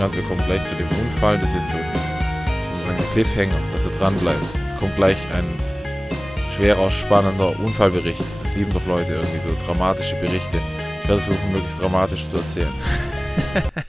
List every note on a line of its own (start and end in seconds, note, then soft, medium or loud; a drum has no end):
0.00 2.43 D#3 medium
0.00 0.13 G#3 medium
0.00 0.36 G#3 medium
0.00 0.13 A#3 loud
0.00 4.51 A#3 medium
0.00 0.13 D#4 loud
0.00 0.35 D#4 medium
0.00 0.11 G#4 medium
0.00 0.35 G#4 medium
0.00 0.36 A#4 medium
0.13 0.35 G#1 loud
0.13 0.38 A#3 medium
0.13 0.39 D#4 medium
0.13 0.39 G#4 medium
0.13 0.39 A#4 medium
0.13 closed hi-hat medium
0.13 tambourine soft
0.37 0.60 D#2 loud
0.37 0.65 D#3 medium
0.37 0.65 F#3 medium
0.37 2.44 F#3 medium
0.37 0.65 A#3 medium
0.37 2.42 D#4 medium
0.37 0.64 D#4 medium
0.37 2.42 F#4 medium
0.37 0.65 F#4 medium
0.37 2.43 A#4 medium
0.37 0.63 A#4 medium
0.37 0.88 D#5 loud
0.37 kick loud
0.37 closed hi-hat loud
0.64 0.90 A#3 soft
0.64 0.91 D#4 soft
0.64 0.90 G#4 medium
0.64 0.90 A#4 soft
0.64 closed hi-hat medium
0.64 tambourine medium
0.78 0.89 D#2 loud
0.90 1.12 D#2 loud
0.90 1.16 D#3 medium
0.90 1.17 F#3 medium
0.90 1.17 A#3 medium
0.90 1.16 D#4 medium
0.90 1.16 G#4 medium
0.90 1.15 A#4 loud
0.90 snare loud
0.90 closed hi-hat loud
0.90 tambourine medium
1.16 1.38 D#3 loud
1.16 1.42 A#3 soft
1.16 1.43 D#4 soft
1.16 1.66 F#4 medium
1.16 1.42 A#4 medium
1.16 1.46 F#5 loud
1.16 kick medium
1.16 closed hi-hat medium
1.16 tambourine soft
1.42 1.64 D#2 loud
1.42 1.69 F#3 medium
1.42 1.69 A#3 medium
1.42 1.69 D#4 medium
1.42 1.67 A#4 medium
1.42 1.72 G#5 loud
1.42 kick loud
1.42 closed hi-hat medium
1.42 tambourine soft
1.68 1.90 D#2 loud
1.68 1.94 A#3 soft
1.68 1.94 D#4 medium
1.68 1.95 G#4 medium
1.68 1.95 A#4 medium
1.68 2.50 F#5 loud
1.68 closed hi-hat medium
1.68 tambourine medium
1.94 2.16 D#2 loud
1.94 2.20 D#3 medium
1.94 2.21 F#3 medium
1.94 2.21 A#3 medium
1.94 2.20 D#4 medium
1.94 2.19 A#4 loud
1.94 2.21 C5 medium
1.94 snare loud
1.94 closed hi-hat loud
1.94 tambourine medium
2.20 2.42 D#2 loud
2.20 2.47 A#3 soft
2.20 2.46 D#4 soft
2.20 2.46 A#4 medium
2.20 kick loud
2.20 closed hi-hat medium
2.20 tambourine medium
2.45 2.68 G#1 medium
2.45 4.53 C3 medium
2.45 2.73 G#3 medium
2.45 4.53 G#3 medium
2.45 4.50 C4 medium
2.45 2.73 C4 medium
2.45 2.73 D#4 medium
2.45 4.50 G#4 medium
2.45 2.84 A#4 medium
2.45 4.51 A#4 medium
2.45 2.71 A#4 medium
2.45 3.02 D#5 loud
2.45 kick loud
2.45 closed hi-hat loud
2.45 tambourine soft
2.72 2.98 C4 soft
2.72 2.99 D#4 soft
2.72 2.98 A#4 medium
2.72 closed hi-hat medium
2.72 tambourine medium
2.85 2.96 G#1 medium
2.85 2.99 G#4 medium
2.98 3.20 G#1 medium
2.98 3.25 G#3 medium
2.98 3.25 C4 medium
2.98 3.25 D#4 medium
2.98 3.24 A#4 medium
2.98 3.24 C5 medium
2.98 3.26 C5 loud
2.98 snare loud
2.98 closed hi-hat loud
2.98 tambourine medium
3.24 3.52 G#2 loud
3.24 3.51 C4 soft
3.24 3.52 D#4 medium
3.24 3.50 A#4 medium
3.24 3.51 A#4 medium
3.24 4.26 A#4 medium
3.24 kick medium
3.24 closed hi-hat medium
3.24 tambourine soft
3.51 3.72 G#1 loud
3.51 3.77 G#3 medium
3.51 3.77 C4 medium
3.51 3.77 D#4 medium
3.51 4.25 G#4 medium
3.51 3.76 A#4 medium
3.51 kick loud
3.51 closed hi-hat medium
3.51 tambourine soft
3.76 3.98 G#1 medium
3.76 4.02 C4 soft
3.76 4.02 D#4 medium
3.76 4.03 A#4 medium
3.76 kick loud
3.76 closed hi-hat medium
3.76 tambourine medium
4.03 4.24 G#1 loud
4.03 4.29 G#3 medium
4.03 4.29 C4 medium
4.03 4.28 D#4 medium
4.03 4.27 A#4 medium
4.03 snare medium
4.03 tambourine medium
4.16 snare medium
4.28 4.49 G#1 medium
4.28 4.55 C4 medium
4.28 4.55 D#4 medium
4.28 4.54 A#4 medium
4.28 4.55 A#4 medium
4.28 snare medium
4.28 tambourine medium
4.42 snare medium
4.54 4.76 C#2 medium
4.54 4.80 C#3 medium
4.54 4.81 F3 medium
4.54 4.81 G#3 medium
4.54 4.80 D#4 medium
4.54 4.80 F4 medium
4.54 4.78 F4 medium
4.54 kick loud
4.54 closed hi-hat medium
4.80 5.02 C#2 medium
4.80 5.06 G#3 soft
4.80 5.06 D#4 soft
4.80 5.06 F4 soft
4.80 5.06 G#4 medium
4.80 5.34 D#5 medium
4.80 snare soft
4.80 closed hi-hat soft
5.05 5.28 C#2 medium
5.05 5.32 C#3 medium
5.05 5.32 F3 medium
5.05 5.33 D#4 medium
5.05 5.31 F4 medium
5.05 5.33 G#4 medium
5.05 snare medium
5.05 closed hi-hat medium
5.32 5.54 C#2 medium
5.32 5.58 G#3 soft
5.32 5.59 D#4 soft
5.32 5.58 F4 medium
5.32 5.82 F#4 medium
5.32 5.58 C5 medium
5.32 kick medium
5.32 closed hi-hat medium
5.58 5.80 C#2 medium
5.58 5.84 F3 soft
5.58 5.85 G#3 medium
5.58 5.83 D#4 medium
5.58 5.82 F4 medium
5.58 6.13 C#5 medium
5.58 kick medium
5.58 closed hi-hat medium
5.83 6.06 C#2 medium
5.83 6.10 G#3 soft
5.83 6.10 D#4 soft
5.83 6.10 F4 medium
5.83 6.11 G#4 medium
5.83 closed hi-hat medium
6.10 6.32 C#2 medium
6.10 6.36 C#3 medium
6.10 6.36 F3 medium
6.10 6.37 G#3 medium
6.10 6.35 F4 medium
6.10 6.36 C5 medium
6.10 6.37 D#5 medium
6.10 snare medium
6.10 closed hi-hat medium
6.36 6.58 F#1 medium
6.36 6.62 G#3 soft
6.36 6.62 D#4 soft
6.36 6.63 F4 soft
6.36 6.63 A#4 medium
6.36 7.89 D#5 loud
6.36 kick medium
6.36 open hi-hat medium
6.62 6.84 G#1 medium
6.62 6.88 G#2 medium
6.62 6.89 D#3 medium
6.62 6.89 F#3 medium
6.62 6.87 C4 medium
6.62 6.86 D#4 medium
6.62 6.99 G#4 medium
6.62 kick loud
6.62 closed hi-hat medium
6.88 7.10 G#1 medium
6.88 7.13 F#3 soft
6.88 7.14 C4 soft
6.88 7.14 D#4 medium
6.88 kick medium
6.88 closed hi-hat soft
7.02 7.15 F#4 medium
7.14 7.36 G#1 medium
7.14 7.40 G#2 medium
7.14 7.40 D#3 medium
7.14 7.41 F#3 medium
7.14 7.40 C4 medium
7.14 7.39 D#4 medium
7.14 7.41 G#4 medium
7.14 snare loud
7.14 closed hi-hat medium
7.40 7.62 G#1 medium
7.40 7.66 F#3 soft
7.40 7.67 C4 medium
7.40 7.66 D#4 medium
7.40 7.67 A#4 medium
7.40 closed hi-hat medium
7.66 7.88 G#1 loud
7.66 7.92 D#3 medium
7.66 7.93 F#3 medium
7.66 7.93 C4 medium
7.66 7.91 D#4 medium
7.66 8.41 C5 medium
7.66 closed hi-hat medium
7.92 8.14 G#1 medium
7.92 8.18 F#3 soft
7.92 8.18 C4 medium
7.92 8.19 D#4 medium
7.92 closed hi-hat medium
8.18 8.40 G#1 medium
8.18 8.44 G#2 medium
8.18 8.45 D#3 medium
8.18 8.45 F#3 medium
8.18 8.44 C4 medium
8.18 8.43 D#4 medium
8.18 snare loud
8.18 closed hi-hat medium
8.44 8.66 F1 medium
8.44 8.70 F#3 soft
8.44 8.71 C4 medium
8.44 8.70 D#4 medium
8.44 8.71 G#4 medium
8.44 kick loud
8.44 open hi-hat medium
8.70 8.92 F#1 medium
8.70 8.96 F#2 medium
8.70 8.97 C#3 medium
8.70 8.97 F#3 medium
8.70 8.96 A#3 medium
8.70 8.95 C#4 medium
8.70 8.96 F#4 medium
8.70 kick loud
8.70 closed hi-hat medium
8.96 9.18 F#1 medium
8.96 9.22 F#3 soft
8.96 9.21 A#3 soft
8.96 9.22 C#4 medium
8.96 9.21 G#4 medium
8.96 9.50 C#5 medium
8.96 closed hi-hat soft
9.21 9.44 F#1 medium
9.21 9.48 F#2 medium
9.21 9.48 C#3 medium
9.21 9.49 F#3 medium
9.21 9.48 A#3 medium
9.21 9.47 C#4 medium
9.21 9.48 G#4 medium
9.21 snare loud
9.21 closed hi-hat medium
9.48 9.70 F#1 medium
9.48 9.73 F#3 soft
9.48 9.74 A#3 soft
9.48 9.74 C#4 soft
9.48 9.98 F#4 medium
9.48 9.77 C5 medium
9.48 kick medium
9.48 closed hi-hat medium
9.73 9.96 F#1 medium
9.73 10.00 C#3 soft
9.73 10.01 F#3 medium
9.73 10.00 A#3 medium
9.73 9.98 C#4 medium
9.73 10.29 C#5 loud
9.73 kick medium
9.73 closed hi-hat medium
9.99 10.22 F#1 medium
9.99 10.26 F#3 soft
9.99 10.26 A#3 soft
9.99 10.26 C#4 medium
9.99 10.27 G#4 medium
9.99 closed hi-hat medium
10.26 10.48 F#1 loud
10.26 10.53 F#2 medium
10.26 10.53 C#3 medium
10.26 10.53 F#3 medium
10.26 10.53 A#3 medium
10.26 10.52 C#4 medium
10.26 10.53 C5 medium
10.26 10.52 D#5 loud
10.26 snare medium
10.26 closed hi-hat medium
10.52 10.95 D#2 medium
10.52 10.78 F#3 soft
10.52 10.78 A#3 soft
10.52 10.79 D#4 medium
10.52 10.79 A#4 medium
10.52 12.05 D#5 loud
10.52 kick medium
10.52 open hi-hat medium
10.78 11.05 D#3 medium
10.78 11.05 F#3 medium
10.78 11.05 A#3 medium
10.78 11.04 D#4 medium
10.78 11.16 G#4 medium
10.78 closed hi-hat loud
11.05 11.26 D#2 medium
11.05 11.30 F#3 soft
11.05 11.31 A#3 soft
11.05 11.31 D#4 medium
11.05 kick medium
11.05 snare soft
11.05 closed hi-hat soft
11.18 11.30 F#4 medium
11.30 11.52 D#2 medium
11.30 11.57 D#3 medium
11.30 11.57 F#3 medium
11.30 11.56 A#3 medium
11.30 11.55 D#4 medium
11.30 11.57 G#4 medium
11.30 snare loud
11.30 closed hi-hat medium
11.56 11.78 D#2 loud
11.56 11.81 F#3 soft
11.56 11.82 A#3 medium
11.56 11.83 D#4 medium
11.56 11.83 A#4 medium
11.56 closed hi-hat medium
11.81 12.04 D#2 medium
11.81 12.08 D#3 medium
11.81 12.09 F#3 medium
11.81 12.08 A#3 medium
11.81 12.06 D#4 medium
11.81 12.57 C5 medium
11.81 closed hi-hat medium
12.07 12.30 D#2 medium
12.07 12.33 F#3 soft
12.07 12.34 A#3 soft
12.07 12.34 D#4 medium
12.07 closed hi-hat medium
12.34 12.56 D#2 medium
12.34 12.60 D#3 medium
12.34 12.61 F#3 medium
12.34 12.60 A#3 medium
12.34 12.58 D#4 medium
12.34 snare loud
12.34 closed hi-hat medium
12.59 12.82 C2 medium
12.59 12.86 F#3 soft
12.59 12.87 A#3 medium
12.59 12.86 D#4 medium
12.59 12.87 A#4 medium
12.59 kick loud
12.59 open hi-hat medium
12.86 13.08 C#2 medium
12.86 13.12 C#3 medium
12.86 13.13 F3 medium
12.86 13.11 G#3 medium
12.86 13.09 D#4 medium
12.86 13.12 F4 medium
12.86 kick loud
12.86 closed hi-hat medium
13.11 13.34 C#2 medium
13.11 13.36 F3 soft
13.11 13.37 G#3 medium
13.11 13.38 D#4 soft
13.11 13.37 G#4 medium
13.11 13.66 D#5 loud
13.11 closed hi-hat soft
13.37 13.60 C#2 medium
13.37 13.64 C#3 medium
13.37 13.64 F3 medium
13.37 13.63 G#3 medium
13.37 13.62 D#4 medium
13.37 13.64 G#4 medium
13.37 snare loud
13.37 closed hi-hat medium
13.63 13.69 C#2 medium
13.63 13.69 F3 soft
13.63 13.69 G#3 soft
13.63 13.69 D#4 soft
13.63 13.69 F#4 medium
13.63 13.69 C5 medium
13.63 kick medium
13.63 closed hi-hat medium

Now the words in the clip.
Also wir kommen gleich zu dem Unfall. Das ist so, ja, soll man sagen, der Cliffhanger, dass er dran bleibt. Es kommt gleich ein schwerer, spannender Unfallbericht. Es lieben doch Leute irgendwie so dramatische Berichte. Ich werde versuchen, möglichst dramatisch zu erzählen.